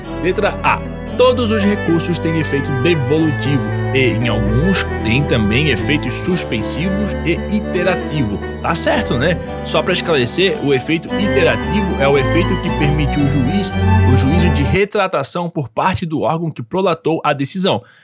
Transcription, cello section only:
0, 0, Header, 1, 2, 480
1, 0, Start_track
1, 0, Tempo, 521739
1, 64, Time_signature, 3, 2, 24, 8
1, 7264, Tempo, 534283
1, 10144, Tempo, 524017
1, 13498, End_track
2, 0, Start_track
2, 0, Title_t, "Cello section"
2, 0, Program_c, 0, 48
2, 66, Note_on_c, 0, 40, 50
2, 1009, Note_off_c, 0, 40, 0
2, 1027, Note_on_c, 0, 42, 50
2, 1505, Note_on_c, 0, 43, 57
2, 1507, Note_off_c, 0, 42, 0
2, 2944, Note_off_c, 0, 43, 0
2, 2944, Note_on_c, 0, 45, 62
2, 3902, Note_off_c, 0, 45, 0
2, 3906, Note_on_c, 0, 47, 55
2, 4384, Note_off_c, 0, 47, 0
2, 4386, Note_on_c, 0, 40, 62
2, 5325, Note_off_c, 0, 40, 0
2, 5345, Note_on_c, 0, 45, 57
2, 5825, Note_on_c, 0, 38, 62
2, 5826, Note_off_c, 0, 45, 0
2, 7237, Note_off_c, 0, 38, 0
2, 7266, Note_on_c, 0, 39, 59
2, 8198, Note_off_c, 0, 39, 0
2, 8218, Note_on_c, 0, 40, 50
2, 8697, Note_on_c, 0, 38, 52
2, 8699, Note_off_c, 0, 40, 0
2, 9938, Note_off_c, 0, 38, 0
2, 10146, Note_on_c, 0, 43, 78
2, 10595, Note_off_c, 0, 43, 0
2, 10628, Note_on_c, 0, 38, 74
2, 11101, Note_off_c, 0, 38, 0
2, 11112, Note_on_c, 0, 45, 64
2, 11583, Note_off_c, 0, 45, 0
2, 11595, Note_on_c, 0, 47, 77
2, 12064, Note_off_c, 0, 47, 0
2, 12072, Note_on_c, 0, 43, 74
2, 12541, Note_off_c, 0, 43, 0
2, 12554, Note_on_c, 0, 42, 75
2, 13020, Note_off_c, 0, 42, 0
2, 13030, Note_on_c, 0, 40, 87
2, 13496, Note_off_c, 0, 40, 0
2, 13498, End_track
0, 0, End_of_file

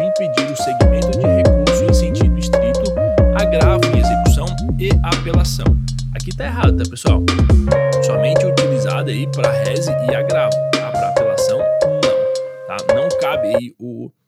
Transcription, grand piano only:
0, 0, Header, 1, 2, 480
1, 0, Start_track
1, 0, Key_signature, -5, "minor"
1, 0, Tempo, 431655
1, 895, Time_signature, 4, 2, 24, 8
1, 15127, End_track
2, 0, Start_track
2, 0, Title_t, "Grand piano"
2, 0, Program_c, 0, 0
2, 0, Note_on_c, 0, 75, 84
2, 615, Note_off_c, 0, 75, 0
2, 658, Note_on_c, 0, 77, 81
2, 842, Note_off_c, 0, 77, 0
2, 902, Note_on_c, 0, 73, 94
2, 1084, Note_off_c, 0, 73, 0
2, 1135, Note_on_c, 0, 72, 84
2, 1319, Note_off_c, 0, 72, 0
2, 1375, Note_on_c, 0, 75, 87
2, 1560, Note_off_c, 0, 75, 0
2, 1612, Note_on_c, 0, 73, 80
2, 1797, Note_off_c, 0, 73, 0
2, 1858, Note_on_c, 0, 72, 88
2, 2772, Note_off_c, 0, 72, 0
2, 2818, Note_on_c, 0, 73, 102
2, 3001, Note_off_c, 0, 73, 0
2, 3054, Note_on_c, 0, 72, 76
2, 3239, Note_off_c, 0, 72, 0
2, 3297, Note_on_c, 0, 75, 83
2, 3481, Note_off_c, 0, 75, 0
2, 3533, Note_on_c, 0, 73, 85
2, 3719, Note_off_c, 0, 73, 0
2, 3771, Note_on_c, 0, 75, 85
2, 4450, Note_off_c, 0, 75, 0
2, 4485, Note_on_c, 0, 77, 83
2, 4674, Note_off_c, 0, 77, 0
2, 8583, Note_on_c, 0, 73, 94
2, 8765, Note_off_c, 0, 73, 0
2, 8815, Note_on_c, 0, 72, 80
2, 9000, Note_off_c, 0, 72, 0
2, 9057, Note_on_c, 0, 75, 85
2, 9241, Note_off_c, 0, 75, 0
2, 9292, Note_on_c, 0, 73, 83
2, 9478, Note_off_c, 0, 73, 0
2, 9538, Note_on_c, 0, 72, 91
2, 10452, Note_off_c, 0, 72, 0
2, 10497, Note_on_c, 0, 73, 101
2, 10681, Note_off_c, 0, 73, 0
2, 10734, Note_on_c, 0, 72, 77
2, 10919, Note_off_c, 0, 72, 0
2, 10977, Note_on_c, 0, 75, 84
2, 11161, Note_off_c, 0, 75, 0
2, 11214, Note_on_c, 0, 73, 84
2, 11399, Note_off_c, 0, 73, 0
2, 11451, Note_on_c, 0, 75, 86
2, 12130, Note_off_c, 0, 75, 0
2, 12165, Note_on_c, 0, 77, 86
2, 12354, Note_off_c, 0, 77, 0
2, 12415, Note_on_c, 0, 73, 99
2, 12600, Note_off_c, 0, 73, 0
2, 12656, Note_on_c, 0, 72, 85
2, 12840, Note_off_c, 0, 72, 0
2, 12889, Note_on_c, 0, 75, 81
2, 13076, Note_off_c, 0, 75, 0
2, 13142, Note_on_c, 0, 73, 80
2, 13324, Note_off_c, 0, 73, 0
2, 13372, Note_on_c, 0, 72, 88
2, 14289, Note_off_c, 0, 72, 0
2, 14335, Note_on_c, 0, 73, 116
2, 14519, Note_off_c, 0, 73, 0
2, 14574, Note_on_c, 0, 72, 73
2, 14759, Note_off_c, 0, 72, 0
2, 14824, Note_on_c, 0, 75, 75
2, 15005, Note_off_c, 0, 75, 0
2, 15060, Note_on_c, 0, 73, 82
2, 15127, Note_off_c, 0, 73, 0
2, 15127, End_track
0, 0, End_of_file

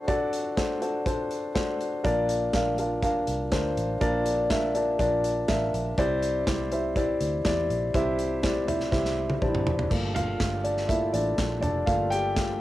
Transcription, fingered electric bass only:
0, 0, Header, 1, 2, 480
1, 0, Start_track
1, 0, Tempo, 491400
1, 79, Time_signature, 4, 2, 24, 8
1, 12309, End_track
2, 0, Start_track
2, 0, Title_t, "Fingered electric bass"
2, 0, Program_c, 0, 33
2, 1997, Note_on_c, 0, 34, 90
2, 2445, Note_off_c, 0, 34, 0
2, 2477, Note_on_c, 0, 34, 78
2, 3162, Note_off_c, 0, 34, 0
2, 3202, Note_on_c, 0, 36, 71
2, 3424, Note_off_c, 0, 36, 0
2, 3439, Note_on_c, 0, 38, 68
2, 3663, Note_off_c, 0, 38, 0
2, 3681, Note_on_c, 0, 33, 78
2, 3904, Note_off_c, 0, 33, 0
2, 3921, Note_on_c, 0, 34, 93
2, 4842, Note_off_c, 0, 34, 0
2, 4875, Note_on_c, 0, 34, 84
2, 5324, Note_off_c, 0, 34, 0
2, 5359, Note_on_c, 0, 33, 72
2, 5583, Note_off_c, 0, 33, 0
2, 5605, Note_on_c, 0, 34, 84
2, 5827, Note_off_c, 0, 34, 0
2, 5840, Note_on_c, 0, 36, 94
2, 6287, Note_off_c, 0, 36, 0
2, 6324, Note_on_c, 0, 36, 83
2, 7007, Note_off_c, 0, 36, 0
2, 7040, Note_on_c, 0, 38, 79
2, 7264, Note_off_c, 0, 38, 0
2, 7279, Note_on_c, 0, 40, 74
2, 7503, Note_off_c, 0, 40, 0
2, 7519, Note_on_c, 0, 34, 80
2, 7743, Note_off_c, 0, 34, 0
2, 7761, Note_on_c, 0, 36, 85
2, 8682, Note_off_c, 0, 36, 0
2, 8718, Note_on_c, 0, 36, 90
2, 9166, Note_off_c, 0, 36, 0
2, 9200, Note_on_c, 0, 34, 70
2, 9424, Note_off_c, 0, 34, 0
2, 9435, Note_on_c, 0, 29, 77
2, 9661, Note_off_c, 0, 29, 0
2, 9681, Note_on_c, 0, 31, 93
2, 10128, Note_off_c, 0, 31, 0
2, 10161, Note_on_c, 0, 31, 76
2, 10845, Note_off_c, 0, 31, 0
2, 10878, Note_on_c, 0, 33, 73
2, 11103, Note_off_c, 0, 33, 0
2, 11116, Note_on_c, 0, 34, 80
2, 11342, Note_off_c, 0, 34, 0
2, 11358, Note_on_c, 0, 29, 81
2, 11583, Note_off_c, 0, 29, 0
2, 11601, Note_on_c, 0, 31, 93
2, 12309, Note_off_c, 0, 31, 0
2, 12309, End_track
0, 0, End_of_file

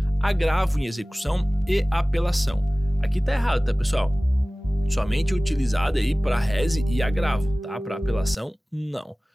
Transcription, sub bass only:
0, 0, Header, 1, 2, 480
1, 0, Start_track
1, 0, Key_signature, -2, "minor"
1, 0, Tempo, 845070
1, 715, Time_signature, 4, 2, 24, 8
1, 4741, End_track
2, 0, Start_track
2, 0, Title_t, "Sub bass"
2, 0, Program_c, 0, 38
2, 0, Note_on_c, 0, 31, 100
2, 453, Note_off_c, 0, 31, 0
2, 712, Note_on_c, 0, 31, 92
2, 928, Note_off_c, 0, 31, 0
2, 951, Note_on_c, 0, 31, 102
2, 1412, Note_off_c, 0, 31, 0
2, 1432, Note_on_c, 0, 31, 99
2, 2373, Note_off_c, 0, 31, 0
2, 2392, Note_on_c, 0, 36, 88
2, 2511, Note_off_c, 0, 36, 0
2, 2632, Note_on_c, 0, 31, 92
2, 2848, Note_off_c, 0, 31, 0
2, 2873, Note_on_c, 0, 31, 96
2, 3333, Note_off_c, 0, 31, 0
2, 3351, Note_on_c, 0, 31, 98
2, 4292, Note_off_c, 0, 31, 0
2, 4551, Note_on_c, 0, 31, 91
2, 4741, Note_off_c, 0, 31, 0
2, 4741, End_track
0, 0, End_of_file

